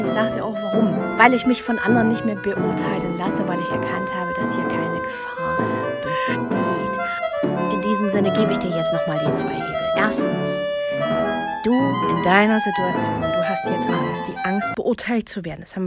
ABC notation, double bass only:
X:1
M:4/4
L:1/8
Q:1/4=130
K:Am
V:1 name="Double bass" clef=bass
C,, z2 G,,, C,, z3 | B,,, z2 ^F,,, E,, z E,, z | A,,, z2 E,,, A,,, z3 | A,,, z2 E,,, A,,, z3 |
D,, z2 A,,, E,, z3 | E,, z2 E,, D,, z2 D,, | E,, z2 B,,, E,, z2 G,,, | A,,, z2 E,,, F,, z2 _B,,, |]